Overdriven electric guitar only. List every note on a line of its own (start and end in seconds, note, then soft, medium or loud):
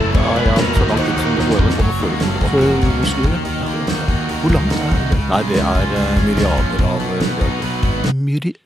0.00 0.13 A2 medium
0.00 0.13 E3 medium
0.00 0.14 A3 loud
0.13 0.33 E2 loud
0.13 0.33 B2 medium
0.13 0.34 E3 loud
0.34 0.53 E2 medium
0.34 0.53 B2 medium
0.34 0.53 E3 medium
0.54 0.74 E2 medium
0.54 0.75 B2 medium
0.54 0.75 E3 medium
0.75 0.95 D#3 medium
0.75 0.96 A#3 loud
0.75 0.96 D#4 loud
0.96 1.16 D#3 loud
0.96 1.16 A#3 loud
0.96 1.17 D#4 loud
1.17 1.36 D#3 medium
1.17 1.37 A#3 medium
1.17 1.37 D#4 medium
1.38 1.57 D#3 medium
1.38 1.58 A#3 medium
1.38 1.58 D#4 medium
1.59 1.78 D#3 medium
1.59 1.79 A#3 medium
1.59 1.79 D#4 medium
1.79 2.83 F#3 medium
2.00 3.04 G#3 medium
2.21 2.82 C#4 medium
2.42 3.03 F#4 medium
2.63 3.25 A#4 medium
2.83 3.25 C#4 medium
3.04 3.25 F#4 medium
3.24 3.44 D#3 medium
3.45 4.49 D#3 medium
3.67 4.71 A#3 medium
3.87 4.49 D#4 medium
4.09 4.70 F#4 medium
4.30 5.12 A#4 medium
4.50 4.91 D#4 medium
4.71 5.12 F#4 medium
4.92 5.12 D#4 medium
5.12 6.16 C#3 medium
5.33 6.37 G#3 medium
5.54 6.15 C#4 medium
5.75 6.36 F4 medium
5.96 6.79 G#4 medium
6.16 6.57 C#4 medium
6.37 6.79 F4 medium
6.58 6.79 C#4 medium
6.79 7.83 B2 medium
7.00 8.13 F#3 medium
7.20 7.82 B3 medium
7.41 8.02 D#4 medium
7.62 8.13 B4 medium
7.83 8.13 B3 medium
8.03 8.13 D#4 medium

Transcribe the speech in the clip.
Nei, ja, men så langt ut som det går an å komme før du kommer tilbake. Før du snur, ja. Ja. Akkurat, ja. Hvor langt er det? Nei, det er uh, myriader av eh, milliarder. Myri...